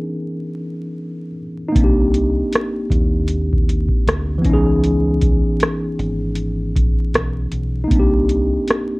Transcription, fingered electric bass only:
0, 0, Header, 1, 2, 480
1, 0, Start_track
1, 0, Tempo, 769231
1, 1093, Time_signature, 4, 2, 24, 8
1, 5613, End_track
2, 0, Start_track
2, 0, Title_t, "Fingered electric bass"
2, 0, Program_c, 0, 33
2, 1097, Note_on_c, 0, 36, 83
2, 1496, Note_off_c, 0, 36, 0
2, 1813, Note_on_c, 0, 39, 90
2, 2412, Note_off_c, 0, 39, 0
2, 2538, Note_on_c, 0, 38, 94
2, 2736, Note_off_c, 0, 38, 0
2, 2776, Note_on_c, 0, 37, 77
2, 3376, Note_off_c, 0, 37, 0
2, 3738, Note_on_c, 0, 32, 99
2, 4335, Note_off_c, 0, 32, 0
2, 4457, Note_on_c, 0, 35, 98
2, 4656, Note_off_c, 0, 35, 0
2, 4696, Note_on_c, 0, 35, 75
2, 4895, Note_off_c, 0, 35, 0
2, 4937, Note_on_c, 0, 36, 97
2, 5336, Note_off_c, 0, 36, 0
2, 5613, End_track
0, 0, End_of_file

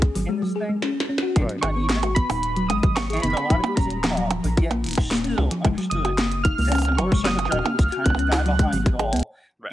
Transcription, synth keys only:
0, 0, Header, 1, 2, 480
1, 0, Start_track
1, 0, Tempo, 535714
1, 1219, Time_signature, 4, 2, 24, 8
1, 8271, End_track
2, 0, Start_track
2, 0, Title_t, "Synth keys"
2, 0, Program_c, 0, 88
2, 0, Note_on_c, 0, 68, 78
2, 215, Note_off_c, 0, 68, 0
2, 1446, Note_on_c, 0, 85, 98
2, 1925, Note_on_c, 0, 83, 100
2, 1946, Note_off_c, 0, 85, 0
2, 2377, Note_off_c, 0, 83, 0
2, 2405, Note_on_c, 0, 87, 106
2, 2645, Note_on_c, 0, 85, 107
2, 2659, Note_off_c, 0, 87, 0
2, 2728, Note_off_c, 0, 85, 0
2, 2823, Note_on_c, 0, 85, 72
2, 2886, Note_on_c, 0, 83, 99
2, 2892, Note_off_c, 0, 85, 0
2, 3338, Note_off_c, 0, 83, 0
2, 3364, Note_on_c, 0, 82, 81
2, 4055, Note_off_c, 0, 82, 0
2, 5286, Note_on_c, 0, 87, 91
2, 5766, Note_on_c, 0, 89, 104
2, 5787, Note_off_c, 0, 87, 0
2, 6246, Note_on_c, 0, 85, 89
2, 6267, Note_off_c, 0, 89, 0
2, 6485, Note_on_c, 0, 87, 98
2, 6499, Note_off_c, 0, 85, 0
2, 6725, Note_on_c, 0, 89, 107
2, 6739, Note_off_c, 0, 87, 0
2, 7205, Note_on_c, 0, 90, 103
2, 7226, Note_off_c, 0, 89, 0
2, 7896, Note_off_c, 0, 90, 0
2, 8271, End_track
0, 0, End_of_file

